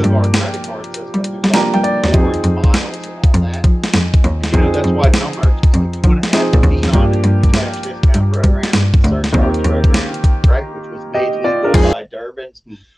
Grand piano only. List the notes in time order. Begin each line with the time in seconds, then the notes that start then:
Already playing: F3 A#3 D4 G4
1.53 F3 A#3 D4 G4 A#5
1.74 G5
1.84 D5
2.13 F3 C4 D#4 G#4
4.52 F3 C4 D#4 G#4
6.33 F3 C4 D#4 G#4
6.93 F3 A#3 D4 G4
9.32 D#3 A#3 C4 F4
9.41 G4
11.15 G4 D#5
11.44 F4 D5
11.64 D4 A#4
11.74 F3 G#3 C4 D#4 G#4